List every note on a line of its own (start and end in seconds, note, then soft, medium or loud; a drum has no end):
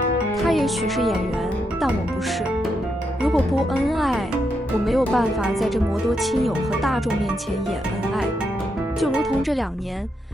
0.00 0.35 G#1 medium
0.00 0.14 E3 medium
0.00 0.19 B3 loud
0.00 0.14 E4 medium
0.00 0.15 E5 medium
0.00 high bongo medium
0.00 high conga soft
0.00 high timbale medium
0.20 0.52 G#3 medium
0.20 0.56 G#3 loud
0.20 0.52 G#4 medium
0.20 0.52 G#5 medium
0.20 high bongo soft
0.20 high conga soft
0.20 high timbale medium
0.20 claves medium
0.39 1.27 A1 medium
0.39 high bongo medium
0.39 low bongo medium
0.39 high conga medium
0.39 low timbale medium
0.58 0.76 G#3 medium
0.58 0.89 A3 medium
0.58 0.89 A4 medium
0.58 0.89 A5 medium
0.58 high bongo soft
0.58 high conga medium
0.58 high timbale medium
0.77 1.29 A3 loud
0.77 high bongo medium
0.77 high timbale medium
0.77 claves medium
0.95 1.26 E4 medium
0.95 1.26 E5 medium
0.95 1.26 E6 medium
0.95 high bongo soft
0.95 high conga soft
1.14 high bongo medium
1.14 high conga loud
1.14 high timbale medium
1.14 low timbale medium
1.14 claves medium
1.33 1.68 E2 medium
1.33 1.71 G3 medium
1.33 1.64 A3 medium
1.33 1.64 A4 medium
1.33 1.64 A5 medium
1.33 high conga soft
1.33 high timbale medium
1.52 high bongo medium
1.52 high conga soft
1.70 1.88 E2 medium
1.70 2.01 E4 medium
1.70 2.01 E5 medium
1.70 2.02 E6 medium
1.70 high bongo soft
1.70 high conga soft
1.70 high timbale medium
1.89 2.76 F2 medium
1.89 high bongo medium
1.89 low bongo medium
1.89 high conga medium
1.89 high timbale loud
1.89 low timbale medium
1.89 claves medium
2.08 2.23 C4 medium
2.08 2.23 C5 medium
2.08 2.24 C6 medium
2.08 high bongo soft
2.08 high conga soft
2.08 high timbale medium
2.26 2.41 F3 medium
2.26 2.42 F4 medium
2.26 2.42 F5 medium
2.26 high bongo medium
2.26 high conga soft
2.26 high timbale medium
2.45 2.75 A3 medium
2.45 2.76 A4 medium
2.45 2.76 A5 medium
2.45 high conga soft
2.45 high timbale medium
2.45 claves medium
2.64 high bongo medium
2.64 high conga loud
2.64 low timbale medium
2.82 3.34 C2 medium
2.82 3.13 F3 medium
2.82 3.13 F4 medium
2.82 3.13 F5 medium
2.82 high bongo soft
2.82 high conga soft
3.02 high bongo medium
3.02 high conga soft
3.02 high timbale medium
3.20 3.50 A3 medium
3.20 3.51 A4 medium
3.20 3.51 A5 medium
3.20 high bongo soft
3.20 high conga soft
3.20 high timbale medium
3.20 claves medium
3.38 4.25 E2 medium
3.38 high bongo medium
3.38 low bongo medium
3.38 high conga medium
3.38 low timbale medium
3.57 3.87 B3 medium
3.57 3.87 B4 medium
3.57 3.87 B5 medium
3.57 high bongo soft
3.57 high conga medium
3.57 high timbale medium
3.76 high bongo medium
3.76 high conga soft
3.76 high timbale medium
3.76 claves medium
3.94 4.25 E4 medium
3.94 4.25 E5 medium
3.94 4.25 E6 medium
3.94 high bongo soft
3.94 high conga soft
4.13 high bongo medium
4.13 high conga medium
4.13 high timbale medium
4.13 low timbale medium
4.13 claves medium
4.32 4.83 B1 medium
4.32 4.62 B3 medium
4.32 4.62 B4 medium
4.32 4.63 B5 medium
4.32 high conga soft
4.32 high timbale loud
4.50 high bongo medium
4.50 high conga soft
4.50 high timbale medium
4.69 4.99 E4 medium
4.69 4.99 E5 medium
4.69 5.00 E6 medium
4.69 high bongo medium
4.69 high conga soft
4.69 low timbale loud
4.87 5.74 A1 loud
4.87 high conga medium
4.87 claves medium
5.06 5.21 A3 medium
5.06 5.22 A4 medium
5.06 5.21 A5 medium
5.06 low bongo loud
5.06 high conga soft
5.06 low timbale medium
5.25 5.40 E3 medium
5.25 5.40 E4 medium
5.25 5.40 E5 medium
5.25 cowbell loud
5.25 high conga soft
5.25 low agogo medium
5.43 5.74 G3 medium
5.43 5.74 G4 medium
5.43 5.74 G5 medium
5.43 high conga soft
5.43 low agogo loud
5.43 claves medium
5.62 cowbell medium
5.62 high conga loud
5.62 low timbale medium
5.80 6.32 E2 medium
5.80 6.11 E3 medium
5.80 6.11 E4 medium
5.80 6.11 E5 medium
5.80 high conga soft
5.98 cowbell loud
5.98 high conga soft
5.98 low agogo medium
6.18 6.48 A3 medium
6.18 6.48 A4 medium
6.18 6.48 A5 medium
6.18 high conga soft
6.18 low agogo loud
6.18 claves medium
6.36 7.23 D2 medium
6.36 cowbell medium
6.36 high conga medium
6.36 low timbale medium
6.54 6.70 A3 medium
6.54 6.70 A4 medium
6.54 6.70 A5 medium
6.54 cowbell medium
6.54 high conga medium
6.54 low agogo medium
6.72 6.88 D4 medium
6.72 6.88 D5 medium
6.72 6.89 D6 medium
6.72 cowbell loud
6.72 high conga soft
6.72 low agogo loud
6.72 claves medium
6.91 7.22 F4 medium
6.91 7.22 F5 medium
6.91 7.23 F6 medium
6.91 high conga soft
7.10 cowbell medium
7.10 high conga loud
7.10 low timbale medium
7.10 low agogo medium
7.10 claves medium
7.28 7.80 A1 medium
7.28 7.59 D4 medium
7.28 7.59 D5 medium
7.28 7.59 D6 medium
7.28 high conga soft
7.28 low agogo medium
7.47 cowbell loud
7.47 high conga soft
7.66 7.96 F3 medium
7.66 7.97 F4 loud
7.66 7.97 F5 medium
7.66 cowbell medium
7.66 high conga soft
7.84 8.71 A1 medium
7.84 cowbell medium
7.84 high conga medium
7.84 low timbale medium
7.84 low agogo loud
7.84 claves medium
8.03 8.18 G3 medium
8.03 8.18 G4 medium
8.03 8.19 G5 medium
8.03 cowbell medium
8.03 high conga soft
8.03 low agogo loud
8.21 8.37 E3 medium
8.21 8.37 E4 medium
8.21 8.37 E5 medium
8.21 cowbell loud
8.21 high conga soft
8.21 low agogo medium
8.40 8.71 G3 medium
8.40 8.71 G4 medium
8.40 8.71 G5 medium
8.40 high conga soft
8.40 low agogo loud
8.40 claves medium
8.59 cowbell medium
8.59 high conga loud
8.59 low timbale medium
8.76 9.29 A2 medium
8.76 9.07 E3 medium
8.76 9.08 E4 medium
8.76 9.08 E5 medium
8.76 high conga soft
8.96 cowbell loud
8.96 high conga soft
8.96 low agogo medium
9.14 9.45 A3 medium
9.14 9.45 A4 medium
9.14 9.45 A5 medium
9.14 high conga soft
9.14 low agogo loud
9.14 claves medium
9.33 9.46 D2 loud
9.33 cowbell medium
9.33 high conga medium
9.33 low timbale medium